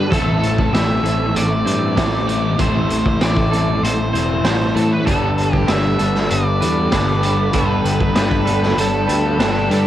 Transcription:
Already playing: G3 G4 A4 B4
0.10 A1 A2 E3 G3 A3 C4 E4 A4, kick, closed hi-hat
0.43 closed hi-hat
0.58 kick
0.72 A1 E3 A3 C4 E4 G4 E5, snare, closed hi-hat
1.03 A1 A2 G3 A3 C4 E4 A4, closed hi-hat
1.35 A1 D5, closed hi-hat
1.65 G2 A3 C4 E4 C5, closed hi-hat
1.95 A1 A2 E3 G3 A3 C4 E4 A4 C5, kick, snare, closed hi-hat
2.27 A2 E3 A3, closed hi-hat
2.57 A1 A2 E3 G3 A3 C4 E4 A4 C5, kick, closed hi-hat
2.90 A1, closed hi-hat
3.06 kick
3.20 A1 E3 A3 C4 E4 G4 D5, snare, closed hi-hat
3.37 kick
3.51 A2 G3 A3 C4 E4 A4, closed hi-hat
3.83 A1 C5, closed hi-hat
4.13 E1 A3 C4 E4 C5, closed hi-hat
4.44 A1 A2 E3 G3 A3 C4 E4 A4 C5, snare, closed hi-hat
4.75 A2 E3 A3 A4, closed hi-hat
4.92 B4
5.05 G1 G2 D3 G3 B3 D4 A4 G5 B5, kick, closed hi-hat
5.38 closed hi-hat
5.53 G4, kick
5.67 G1 D3 G3 B3 D4 G4 E5, snare, closed hi-hat
5.98 G1 G3 B3 D4 A4, closed hi-hat
6.15 snare
6.30 G1 D5, closed hi-hat
6.60 E2 G3 B3 D4 B4, closed hi-hat
6.92 G1 D3 G3 B3 D4 A4 B4, kick, snare, closed hi-hat
7.21 G2 D3 G3, closed hi-hat
7.52 G1 G2 D3 G3 B3 D4 A4 B4, kick, closed hi-hat
7.85 G1, closed hi-hat
8.00 kick
8.15 G1 D3 G3 B3 D4 G4 B4, snare, closed hi-hat
8.31 kick
8.45 G3 B3 D4 A4, closed hi-hat
8.63 snare
8.78 G1 A4, closed hi-hat
9.07 D2 G3 B3 D4 B4, closed hi-hat
9.38 G1 D3 G3 B3 D4 A4 B4, snare, closed hi-hat
9.70 G2 D3 G3 A4, closed hi-hat

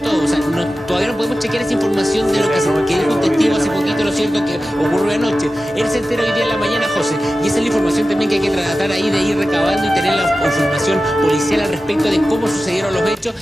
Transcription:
Already playing: D4
0.05 D3 A3 D#4
0.20 D4
0.29 D3 A3
0.35 D#4
0.41 D3 A3
0.48 D4
0.52 D3 A3
0.76 D3 A3
0.88 D3 A3
0.99 D3 A3
1.24 D3 A3
1.36 D3 A3
1.48 D3 A3
1.72 D3 A3 G4
1.96 D3 A3 D4
2.21 D3 A3
2.30 D3 A3 A4
2.43 D3 A3
2.66 D3 A3 G4
2.80 D3 A3
2.90 D3 A3 F4
3.16 D3 A3
3.26 D3 A3 D4
3.40 D3 A3
3.64 D3 A3
3.88 D3 A3
4.12 D3 A3 C4
4.23 D3 A3 D4
4.36 D3 A3
4.59 D3 A3
4.72 D3 A3
4.84 D3 A3
5.08 D3 A3
5.20 D3 A3
5.31 D3 A3
5.55 D3 A3
5.79 D3 A3 D4
6.03 D3 A3
6.15 D3 A3 D5
6.27 D3 A3
6.41 C5
6.51 D3 A3
6.63 D3 A3 D5
6.75 D3 A3
6.99 D3 A3 A4
7.11 D3 A3
7.23 D3 A3 A4
7.46 D3 A3
7.51 G4
7.58 F4
7.70 D3 A3
7.94 D3 A3
8.05 D3 A3 G4
8.17 D3 A3
8.41 D3 A3
8.54 D3 A3
8.65 D3 A3
8.89 D3 A3
9.01 D3 A3
9.12 D3 A3
9.36 D3 A3
9.48 D5
9.60 D3 A3 D4
9.72 G5
9.83 D3 A3
9.96 D3 A3
10.07 D3 A3 F5
10.31 D3 A3
10.43 D3 A3 D5
10.55 D3 A3
10.79 D3 A3 A4
10.91 D3 A3
11.03 D3 A3
11.27 D3 A3
11.50 D3 A3 D4
11.74 D3 A3
11.86 D3 A3
11.98 D3 A3
12.21 D3 A3
12.33 D3 A3
12.44 D3 A3
12.68 D3 A3
12.81 D3 A3
12.93 D3 A3 A4

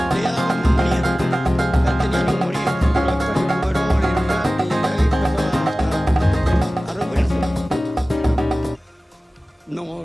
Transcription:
Already playing: F3 G#3 C4
0.10 C3 F4 G#4 C5 F5, pandeiro, tamborim, shaker, surdo
0.25 muted cavaquinho stroke, pandeiro, tamborim, shaker
0.36 F3 G#3 C4 F4 G#4 C5 F5, pandeiro, shaker
0.49 G#4 C5 F5, pandeiro, tamborim, shaker
0.63 C3 F4 G#4 C5 F5, pandeiro, shaker, surdo
0.78 F3 G#3 C4 G#4 C5 F5, pandeiro, tamborim, shaker
0.92 pandeiro, tamborim, shaker
1.03 F3 G#3 C4 G#4 C5 F5, pandeiro, shaker
1.18 C3 F3 G#3 C4 F4 G#4 C5 F5, pandeiro, shaker, surdo
1.32 G#4 C5 F5, pandeiro, tamborim, shaker
1.45 F3 G#3 C4, muted cavaquinho stroke, pandeiro, tamborim, shaker, surdo
1.59 G#4 C5 F5, pandeiro, shaker
1.74 C3, pandeiro, tamborim, shaker, surdo
1.86 F3 G#3 C4 G#4 C5 F5, pandeiro, tamborim, shaker
1.99 F4 G#4 C5 F5, pandeiro, tamborim
2.13 F3 G#3 C#4 G#4 C5 F5, pandeiro, shaker
2.27 C#3 F4 G#4 C#5 F5, pandeiro, tamborim, shaker, surdo
2.41 muted cavaquinho stroke, pandeiro, tamborim, shaker
2.54 F4 G#4 C#5 F5, pandeiro, shaker
2.66 F3 G#3 C#4 G#4 C#5 F5, pandeiro, tamborim, shaker
2.81 G#2 F4 G#4 C#5 F5, pandeiro, shaker, surdo
2.94 F3 G#3 C#4 G#4 C#5 F5, pandeiro, tamborim, shaker
3.08 pandeiro, tamborim
3.20 G#4 C#5 F5, pandeiro, shaker
3.34 C#3 F3 G#3 C#4 F4 G#4 C#5 F5, pandeiro, shaker, surdo
3.49 G#4 C#5 F5, pandeiro, tamborim, shaker
3.62 muted cavaquinho stroke, pandeiro, tamborim, surdo
3.74 F3 G#3 C#4 G#4 C#5 F5, pandeiro, shaker
3.90 G#2, pandeiro, tamborim, shaker, surdo
4.02 F3 G#3 C#4 G#4 C#5 F5, pandeiro, tamborim, shaker
4.15 F4 G#4 C#5 F5, pandeiro, tamborim, shaker
4.29 G#4 C#5 F5, pandeiro, shaker
4.44 G#2 D#3 G#3 C4 D#4 G#4 C5 D#5, pandeiro, tamborim, shaker, surdo
4.58 muted cavaquinho stroke, pandeiro, tamborim, shaker
4.70 D#3 G#3 C4 D#4 G#4 C5 D#5, pandeiro
4.83 G#4 C5 D#5, pandeiro, tamborim, shaker
4.98 D#3 D#4 G#4 C5 D#5, pandeiro, shaker, surdo
5.11 D#3 G#3 C4 G#4 C5 D#5, pandeiro, tamborim, shaker
5.25 pandeiro, tamborim, shaker
5.37 D#3 G#3 C4 G#4 C5 D#5, pandeiro, shaker
5.52 G#2 D#3 G#3 C4 D#4 G#4 C5 D#5, pandeiro, shaker, surdo
5.66 G#4 C5 D#5, pandeiro, tamborim, shaker
5.79 D#3 G#3 C4, muted cavaquinho stroke, pandeiro, tamborim, surdo
5.91 G#4 C5 D#5, pandeiro, shaker
6.07 D#3, pandeiro, tamborim, shaker, surdo
6.16 tamborim
6.20 D#3 G#3 C4 G#4 C5 D#5, pandeiro, shaker
6.25 surdo
6.33 D#4 G#4 C5 D#5, pandeiro, shaker
6.43 F3 C5 D#5, pandeiro, shaker, surdo
6.47 G#3 C#4 G#4
6.53 surdo
6.61 A#2, pandeiro, tamborim, shaker, surdo
6.77 pandeiro, tamborim, shaker
6.88 pandeiro
7.01 F3 G#3 C#4, pandeiro, tamborim, shaker
7.15 F2, pandeiro, shaker, surdo
7.30 F3 G#3 C#4, pandeiro, shaker
7.43 pandeiro, tamborim
7.56 pandeiro, shaker
7.70 A#2 G3 C#4 D#4, pandeiro, tamborim, shaker, surdo
7.85 pandeiro, shaker
7.97 pandeiro, tamborim, shaker, surdo
8.10 G3 C#4 D#4, pandeiro, shaker
8.24 A#2, pandeiro, tamborim, shaker, surdo
8.38 G3 C#4 D#4, pandeiro, tamborim, shaker
8.51 pandeiro, tamborim
8.64 pandeiro, shaker

